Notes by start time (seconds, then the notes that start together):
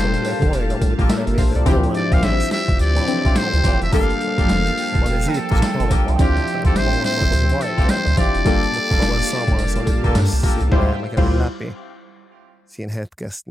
Already playing: F1 G3 A#3 D4 F4 G4 A4 C5 F5 A5
0.14 closed hi-hat
0.25 open hi-hat, tambourine
0.42 G1, kick, closed hi-hat
0.53 F1, closed hi-hat, tambourine
0.70 closed hi-hat
0.82 kick, closed hi-hat, tambourine
0.98 A1 A#3 F4 G4 A4, kick, closed hi-hat
1.09 A#4 E5, snare, closed hi-hat, tambourine
1.27 G1, closed hi-hat
1.38 A#1 C5 F5, kick, open hi-hat, tambourine
1.55 C2 A4 D5, closed hi-hat
1.65 D2 E3 F3 C4 D4 E4 F4 G4 C5 E5 G5, kick, closed hi-hat, tambourine
1.72 F3
1.83 closed hi-hat
1.95 D5, closed hi-hat
2.11 D2 C4 E4 F4 G4 F5, kick, closed hi-hat
2.23 A1 E5, snare, closed hi-hat, tambourine
2.40 closed hi-hat
2.51 E5, snare, open hi-hat, tambourine
2.68 G1, kick, closed hi-hat
2.79 D2 D5, closed hi-hat, tambourine
2.96 closed hi-hat
3.08 E3 C4 D4 E4 G4, closed hi-hat, tambourine
3.14 F3
3.25 C2 C4 E4 F4 G4, kick, closed hi-hat
3.36 C5, snare, closed hi-hat, tambourine
3.53 D2, closed hi-hat
3.64 G1 C4 E4 F4 G4, kick, closed hi-hat, tambourine
3.81 F1 E5, closed hi-hat
3.92 G1 G3 A3 A#3 D4 F4 G4 A4 F5 G5 A5, kick, closed hi-hat, tambourine
3.99 A#3
4.10 closed hi-hat
4.21 closed hi-hat
4.38 F1 A#3 F4 G4 A4, kick, closed hi-hat
4.49 F1, snare, closed hi-hat, tambourine
4.66 closed hi-hat
4.77 open hi-hat, tambourine
4.95 G1, kick, closed hi-hat
5.06 F1, closed hi-hat, tambourine
5.23 closed hi-hat
5.30 A#4
5.34 A4, closed hi-hat, tambourine
5.51 A1 A#3 F4 G4 A4, kick, closed hi-hat
5.62 snare, closed hi-hat, tambourine
5.80 G1, closed hi-hat
5.91 A#1 A#3 F4 G4 A4, kick, closed hi-hat, tambourine
6.08 C2, closed hi-hat
6.18 D2 F3 C4 D4 E4 F4 G4 C5 E5, kick, closed hi-hat, tambourine
6.37 closed hi-hat
6.47 closed hi-hat
6.64 D2 C4 E4 F4 G4 A4, kick, closed hi-hat
6.76 A1 C5, snare, closed hi-hat, tambourine
6.93 closed hi-hat
7.04 C5, snare, open hi-hat, tambourine
7.21 G1, kick, closed hi-hat
7.32 D2, closed hi-hat, tambourine
7.49 closed hi-hat
7.61 A4, closed hi-hat, tambourine
7.78 C2 C4 E4 F4 G4, kick, closed hi-hat
7.89 C5, snare, closed hi-hat, tambourine
8.06 D2, closed hi-hat
8.17 G1 F3 C4 D4 E4 F4 G4 D5, kick, closed hi-hat, tambourine
8.34 F1, closed hi-hat
8.45 G1 G3 A#3 D4 F4 G4 A4 F5 A5, kick, closed hi-hat, tambourine
8.63 closed hi-hat
8.74 closed hi-hat
8.91 F1 A#3 F4 G4 A4, kick, closed hi-hat
9.02 F1, snare, closed hi-hat, tambourine
9.19 closed hi-hat
9.30 open hi-hat, tambourine
9.48 G1, kick, closed hi-hat
9.59 F1, closed hi-hat, tambourine
9.76 closed hi-hat
9.87 kick, closed hi-hat, tambourine
10.04 G1 A#3 F4 G4 A4, kick, closed hi-hat
10.15 G2, snare, closed hi-hat, tambourine
10.33 C2, closed hi-hat
10.43 A#3 F4 G4 A4, kick, open hi-hat, tambourine
10.61 C2, closed hi-hat
10.71 D2 G3 C4 E4 F4 G4 C5 E5 G5, kick, snare
11.17 D2 G3 C4 E4 F4 G4 C5, kick, crash